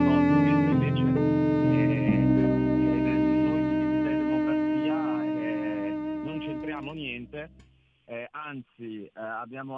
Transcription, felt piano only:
0.00 2.03 F2 soft
0.00 0.72 C3 soft
0.00 0.54 C4 soft
0.30 0.97 D#3 soft
0.72 1.42 C3 soft
1.15 1.89 A4 soft
1.61 2.08 C3 soft
2.08 6.57 C2 soft
2.15 6.64 C3 soft
2.22 6.71 C4 soft
2.29 6.78 D#4 soft
2.36 6.85 G4 soft
2.43 6.92 D#5 soft

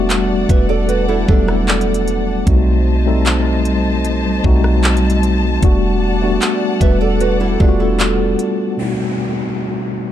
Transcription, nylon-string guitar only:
0.49 0.69 B4 medium
0.49 0.68 E5 medium
0.69 0.88 A4 medium
0.69 0.88 D5 medium
0.89 1.08 F#4 medium
0.89 1.08 B4 medium
1.08 1.28 E4 medium
1.08 1.27 A4 medium
1.28 1.47 D4 medium
1.28 1.47 G4 medium
1.48 2.43 E4 medium
1.48 2.43 A4 medium
6.81 7.00 B4 medium
6.81 7.00 E5 medium
7.01 7.20 A4 medium
7.01 7.20 D5 medium
7.21 7.40 F#4 medium
7.21 7.39 B4 medium
7.40 7.59 E4 medium
7.40 7.59 A4 medium
7.60 7.79 D4 medium
7.60 7.79 G4 medium
7.80 8.75 E4 medium
7.80 8.74 A4 medium

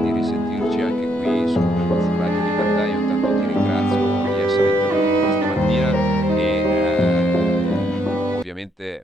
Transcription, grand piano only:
0.00 1.58 E2 soft
0.00 0.55 B3 soft
0.00 0.56 E4 soft
0.00 0.56 G#4 soft
0.61 1.20 B3 soft
0.61 1.20 E4 soft
0.61 1.21 G#4 soft
1.25 1.54 B3 soft
1.25 1.54 E4 soft
1.25 1.54 G#4 soft
1.56 1.90 F2 medium
1.90 2.56 G#3 soft
1.90 2.56 D4 soft
1.90 2.56 C5 soft
2.58 3.19 G#3 soft
2.58 3.19 D4 soft
2.58 3.20 C5 soft
3.23 3.52 G#3 soft
3.23 3.53 D4 soft
3.23 3.53 C5 soft
3.56 3.89 G2 medium
3.90 4.55 G3 soft
3.90 4.56 G4 soft
3.90 4.56 B4 soft
4.59 5.19 G3 soft
4.59 5.19 G4 soft
4.59 5.19 B4 soft
5.23 5.53 G3 soft
5.23 5.53 G4 soft
5.23 5.53 B4 soft
5.56 5.91 D#2 soft
5.93 6.61 G3 soft
5.93 6.61 G4 soft
5.93 6.61 C5 soft
6.64 6.95 G3 soft
6.64 6.96 G4 soft
6.64 6.96 C5 soft
6.99 7.33 F2 soft
7.34 7.66 G#3 soft
7.34 7.66 F4 soft
7.34 7.67 C5 soft
7.70 8.06 G2 soft
8.06 8.43 G3 soft
8.06 8.43 D4 soft
8.06 8.43 G4 soft

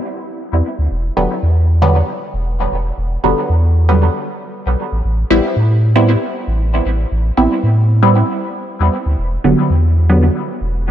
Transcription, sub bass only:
0.53 0.62 E2 medium
0.79 0.88 D2 medium
0.91 1.11 E1 loud
1.17 1.27 E1 loud
1.43 2.03 E2 loud
2.34 2.67 E1 loud
2.72 2.92 E1 medium
2.98 3.17 E1 loud
3.24 3.34 E1 loud
3.49 4.09 E2 loud
4.66 4.76 B1 medium
4.92 5.02 A1 medium
5.05 5.24 A1 loud
5.30 5.41 A1 medium
5.56 6.16 A2 medium
6.47 6.81 A1 loud
6.86 7.05 A1 medium
7.12 7.31 A1 loud
7.38 7.48 A1 loud
7.63 8.23 A2 loud
8.80 8.90 E2 medium
9.06 9.15 D2 medium
9.18 9.38 E1 loud
9.44 9.54 E1 loud
9.70 10.30 E2 loud
10.61 10.91 E1 loud

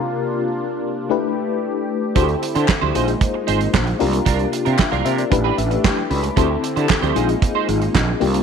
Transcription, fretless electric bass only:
2.16 2.34 D2 loud
2.55 2.64 D3 loud
2.82 2.91 D2 medium
2.95 3.13 A#1 medium
3.48 3.66 G#1 medium
3.74 3.92 A#1 loud
4.01 4.18 C2 loud
4.26 4.44 C2 loud
4.66 4.75 C3 loud
4.92 5.01 C2 loud
5.05 5.23 C3 medium
5.32 5.50 A1 loud
5.58 5.76 A1 loud
6.10 6.28 C#2 loud
6.37 6.55 D2 loud
6.76 6.85 D3 loud
7.02 7.12 D2 loud
7.16 7.34 A#1 loud
7.68 7.86 G#1 loud
7.95 8.13 A#1 medium
8.21 8.39 C2 loud

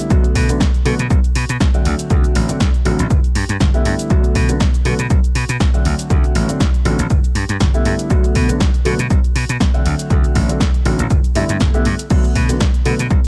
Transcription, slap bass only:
0.10 0.23 B1 loud
0.24 muted slap bass stroke soft
0.35 0.49 B2 medium
0.49 muted slap bass stroke soft
0.60 0.69 B1 medium
0.85 0.94 B2 medium
0.99 1.06 B2 medium
1.10 1.19 B1 loud
1.35 1.44 B2 medium
1.49 1.56 B2 medium
1.60 1.69 B1 medium
1.85 1.94 D2 medium
2.10 2.24 D2 loud
2.24 muted slap bass stroke soft
2.36 2.49 A1 medium
2.49 muted slap bass stroke soft
2.60 2.69 D2 medium
2.85 2.94 A1 medium
2.99 3.06 A1 medium
3.10 3.19 G1 loud
3.35 3.44 G2 medium
3.49 3.56 G2 medium
3.60 3.69 G1 medium
3.85 3.94 G2 medium
4.10 4.23 B1 loud
4.24 muted slap bass stroke soft
4.35 4.48 B2 medium
4.49 muted slap bass stroke soft
4.60 4.69 B1 medium
4.85 4.94 B2 medium
4.99 5.06 B2 medium
5.10 5.19 B1 loud
5.35 5.44 B2 medium
5.49 5.56 B2 medium
5.60 5.69 B1 medium
5.85 5.94 D2 medium
6.10 6.23 D2 loud
6.24 muted slap bass stroke soft
6.35 6.48 A1 medium
6.49 muted slap bass stroke soft
6.60 6.69 D2 medium
6.85 6.94 A1 medium
6.99 7.06 A1 medium
7.10 7.19 G1 loud
7.35 7.44 G2 medium
7.49 7.56 G2 medium
7.60 7.69 G1 medium
7.85 7.94 G2 medium
8.10 8.24 B1 loud
8.24 muted slap bass stroke soft
8.35 8.49 B2 medium
8.49 muted slap bass stroke soft
8.60 8.69 B1 medium
8.85 8.94 B2 medium
8.99 9.06 B2 medium
9.10 9.19 B1 loud
9.35 9.44 B2 medium
9.49 9.56 B2 medium
9.60 9.69 B1 medium
9.85 9.94 D2 medium
10.10 10.24 D2 loud
10.24 muted slap bass stroke soft
10.35 10.49 A1 medium
10.49 muted slap bass stroke soft
10.60 10.69 D2 medium
10.85 10.94 A1 medium
10.99 11.06 A1 medium
11.10 11.19 G1 medium
11.24 muted slap bass stroke soft
11.35 11.44 G2 medium
11.49 11.56 G2 medium
11.60 11.69 G1 medium
11.86 11.94 G2 loud
12.10 12.24 B1 loud
12.25 muted slap bass stroke soft
12.35 12.49 B2 medium
12.49 muted slap bass stroke soft
12.60 12.69 B1 medium
12.86 12.94 B2 medium
13.00 13.06 B2 medium
13.11 13.19 B1 loud

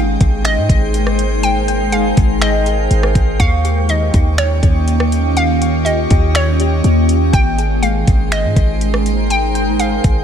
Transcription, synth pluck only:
0.00 0.42 F5 medium
0.45 0.91 D#5 loud
1.43 1.90 G5 loud
1.92 2.39 F5 medium
2.42 2.88 D#5 loud
3.40 3.86 F5 loud
3.90 4.36 D#5 medium
4.38 4.84 C#5 medium
5.37 5.83 F5 loud
5.85 6.32 D#5 medium
6.36 7.30 C#5 medium
7.34 7.80 G5 loud
7.82 8.29 F5 medium
8.32 8.78 D#5 loud
9.31 9.77 G5 loud
9.80 10.24 F5 medium

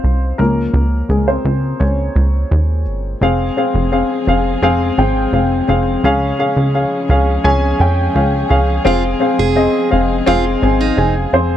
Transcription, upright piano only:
0.00 0.36 C4 medium
0.00 0.42 F4 medium
0.00 0.41 C5 medium
0.00 0.41 F5 medium
0.38 3.17 F3 soft
0.38 1.10 G#3 soft
0.38 1.06 A#3 medium
0.38 1.81 C#4 medium
0.38 1.05 A#4 medium
1.10 1.27 G#3 medium
1.10 1.26 G#4 medium
1.28 1.78 C4 medium
1.28 1.82 C5 medium
1.80 2.83 C#4 medium
1.80 2.82 C#5 medium
3.22 3.50 C4 medium
3.22 3.51 G#4 medium
3.22 3.51 F5 loud
3.57 3.85 C4 medium
3.57 3.86 G#4 medium
3.57 3.86 F5 medium
3.92 4.21 C4 medium
3.92 4.21 G#4 medium
3.92 4.21 F5 medium
4.27 4.56 C4 medium
4.27 4.56 G#4 medium
4.27 4.57 F5 medium
4.62 4.91 C4 loud
4.62 4.91 G#4 loud
4.62 4.92 F5 loud
4.98 5.26 C4 medium
4.98 5.27 G#4 medium
4.98 5.27 G5 medium
5.33 5.62 C4 medium
5.33 5.62 G#4 medium
5.33 5.62 F5 medium
5.68 5.97 C4 medium
5.68 5.97 G#4 medium
5.68 5.97 F5 medium
6.04 7.06 C#3 medium
6.04 6.33 C#4 medium
6.04 6.33 G#4 medium
6.04 6.33 F5 loud
6.39 6.68 C#4 medium
6.39 6.68 G#4 medium
6.39 6.68 F5 medium
6.74 7.03 C#4 medium
6.74 7.03 G#4 medium
6.74 7.03 F5 medium
7.10 7.38 C#4 medium
7.10 7.38 G#4 medium
7.10 7.39 F5 medium
7.44 7.73 C#4 loud
7.44 7.73 G#4 medium
7.44 7.73 G#5 loud
7.80 8.09 C#4 medium
7.80 8.09 G#4 medium
7.80 8.09 G5 medium
8.15 8.44 C#4 medium
8.15 8.44 G#4 medium
8.15 8.44 F5 medium
8.49 8.79 C#4 medium
8.49 8.79 G#4 medium
8.49 8.79 F5 medium
8.85 9.14 C4 loud
8.85 9.14 G#4 medium
8.85 9.14 F5 loud
9.20 9.49 C4 medium
9.20 9.50 G#4 medium
9.20 9.50 F5 medium
9.56 9.85 C4 medium
9.56 9.85 G#4 medium
9.56 9.85 D#5 medium
9.91 10.20 C4 medium
9.91 10.20 G#4 medium
9.91 10.20 F5 medium
10.26 10.55 C4 loud
10.26 10.55 G#4 loud
10.26 10.56 F5 loud
10.62 10.91 C4 medium
10.62 10.91 G#4 medium
10.62 10.91 G#5 medium
10.97 11.26 C4 medium
10.97 11.26 G#4 medium
10.97 11.26 G#5 medium
11.33 11.56 C4 medium
11.33 11.56 G#4 medium
11.33 11.56 C5 medium

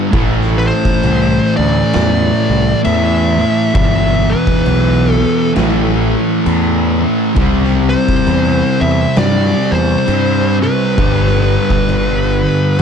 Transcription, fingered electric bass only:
0.13 0.70 A1 loud
1.04 1.38 C2 medium
1.59 1.81 D2 medium
1.95 2.29 E2 medium
2.49 2.72 C2 medium
2.86 3.43 E2 loud
3.75 4.32 G1 loud
4.66 5.23 B1 loud
5.57 6.14 A1 medium
6.46 7.03 E2 loud
7.37 7.94 C2 loud
8.27 8.61 E2 medium
8.81 9.04 E2 medium
9.17 9.51 G2 medium
9.72 9.95 E2 medium
10.08 10.65 G2 loud
10.98 11.55 G1 loud
11.89 12.46 G1 medium

